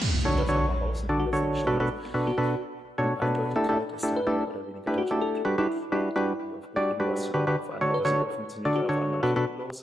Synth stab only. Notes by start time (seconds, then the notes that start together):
0.25 D3 D4 F#4 A4 C#5
0.49 D3 D4 F#4 A4 C#5
1.09 D3 D4 F#4 A4 D5
1.33 D3 D4 F#4 A4 C#5
1.67 B2 D4 F#4 A4 B4
1.80 B2 D4 F#4 A4 B4
2.14 B2 D4 F#4 A4 B4
2.38 B2 D4 F#4 A4 B4
2.98 B2 D4 F#4 A4 C#5
3.22 B2 D4 F#4 A4 B4
3.56 A3 D4 E4 G4 A4
3.69 A3 D4 E4 G4 A4
4.03 A3 D4 E4 G4 A4
4.27 A3 D4 E4 G4 A4
4.87 A3 D4 E4 G4 B4
5.11 A3 D4 E4 G4 A4
5.45 G3 D4 F#4 G4 B4
5.58 G3 D4 F#4 G4 B4
5.92 G3 D4 F#4 G4 B4
6.16 G3 D4 F#4 G4 B4
6.76 G3 D4 F#4 G4 D5
7.00 G3 D4 F#4 G4 B4
7.34 D3 D4 F#4 G4 B4
7.47 D3 D4 F#4 G4 B4
7.81 D3 D4 F#4 A4 C#5
8.05 D3 D4 F#4 A4 C#5
8.65 D3 D4 F#4 A4 D5
8.89 D3 D4 F#4 A4 C#5
9.23 B2 D4 F#4 A4 B4
9.36 B2 D4 F#4 A4 B4